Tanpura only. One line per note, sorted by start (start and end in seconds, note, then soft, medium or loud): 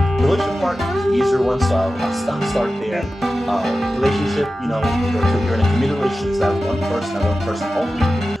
0.00 1.68 G2 medium
0.00 2.28 D3 medium
0.00 0.49 G3 medium
0.49 1.08 G3 medium
1.08 2.87 G3 medium
1.68 4.06 G2 medium
2.29 4.64 D3 medium
2.87 3.46 G3 medium
3.46 5.23 G3 medium
4.07 7.39 G2 medium
4.64 5.62 D3 medium
5.23 6.20 G3 medium
5.62 7.97 D3 medium
6.20 6.80 G3 medium
6.80 8.36 G3 medium
7.39 8.36 G2 medium
7.97 8.36 D3 medium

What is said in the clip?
the relationship part is the easier one, so I'll, I'll start there. Uh, relationship, you know, you're you're in a committed relationship to that one person, that one person only.